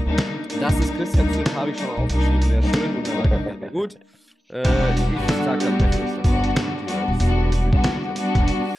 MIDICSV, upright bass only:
0, 0, Header, 1, 2, 480
1, 0, Start_track
1, 0, Tempo, 638298
1, 1577, Time_signature, 4, 2, 24, 8
1, 6580, End_track
2, 0, Start_track
2, 0, Title_t, "Upright bass"
2, 0, Program_c, 0, 32
2, 43, Note_on_c, 0, 38, 85
2, 121, Note_off_c, 0, 38, 0
2, 521, Note_on_c, 0, 36, 96
2, 599, Note_off_c, 0, 36, 0
2, 857, Note_on_c, 0, 38, 101
2, 1055, Note_off_c, 0, 38, 0
2, 1482, Note_on_c, 0, 35, 93
2, 1560, Note_off_c, 0, 35, 0
2, 1577, Note_on_c, 0, 36, 104
2, 1972, Note_off_c, 0, 36, 0
2, 2440, Note_on_c, 0, 36, 86
2, 2519, Note_off_c, 0, 36, 0
2, 3496, Note_on_c, 0, 28, 111
2, 3814, Note_off_c, 0, 28, 0
2, 3883, Note_on_c, 0, 31, 96
2, 3961, Note_off_c, 0, 31, 0
2, 4360, Note_on_c, 0, 28, 84
2, 4439, Note_off_c, 0, 28, 0
2, 4696, Note_on_c, 0, 31, 81
2, 4894, Note_off_c, 0, 31, 0
2, 5323, Note_on_c, 0, 27, 93
2, 5401, Note_off_c, 0, 27, 0
2, 5417, Note_on_c, 0, 28, 112
2, 5813, Note_off_c, 0, 28, 0
2, 6281, Note_on_c, 0, 28, 95
2, 6359, Note_off_c, 0, 28, 0
2, 6580, End_track
0, 0, End_of_file